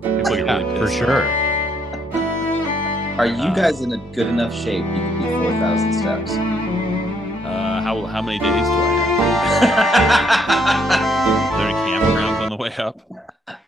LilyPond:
<<
  \new Staff \with { instrumentName = "Bandoneon" } { \time 4/4 \key d \major \tempo 4 = 116 << { r1 | r1 | r1 | r2. r8 a''8 |
\key d \minor d'''8 c'''4 bes''2 d'''8 | e'''8 d'''8 c'''4 a''8 a''8 e'''8 a''8 | } \\ { r1 | r1 | r1 | r1 |
<f'' a''>8 <f'' a''>4 <d'' g''>2 r8 | <g'' c'''>4 <e'' g''>4 <cis'' e''>2 | } >> }
  \new Staff \with { instrumentName = "String section" } { \time 4/4 \key d \major <fis d' e'>1 | <g b e'>1 | <g b e'>1 | <a d' e'>2 <a cis' e'>2 |
\key d \minor <a d' f'>4. <a d' f'>8 <bes d' g'>8 r8 <bes d' g'>8 r8 | <c' e' g'>4. <c' e' g'>8 <cis' e' a'>8 r8 <cis' e' a'>8 r8 | }
  \new Staff \with { instrumentName = "Cello" } { \time 4/4 \key d \major r4 b4 d'4. r8 | e'4 d'4 r2 | r4 g4 b8 a4 g8 | a8. fis8. g8 a4. r8 |
\key d \minor f'2 d'2 | c'2 e'2 | }
  \new Staff \with { instrumentName = "Nylon-string guitar" } { \time 4/4 \key d \major <d fis a e' fis'>1 | <g b e'>1 | <b, e g b e'>1 | <d a d' e'>2 r2 |
\key d \minor <d a d' f'>8 r4 <d g bes d' g'>8 r4 <d g bes d' g'>8 r8 | <g c' e'>8 r4 <e a cis' e'>8 r4 <e a cis' e'>8 r8 | }
  \new Staff \with { instrumentName = "Double bass" } { \clef bass \time 4/4 \key d \major d,1 | g,,1 | e,1 | a,,2 a,,2 |
\key d \minor d,4. a,,8 g,,8 r8 d,8 f,,8 | g,,4. g,,8 a,,8 r8 e,,8 r8 | }
>>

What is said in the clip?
People get Yeah, really pissed for off. sure. Are you Uh, guys in a good enough shape you could do 4,000 steps? Uh, how how many days do I have? Are there any campgrounds on the way up?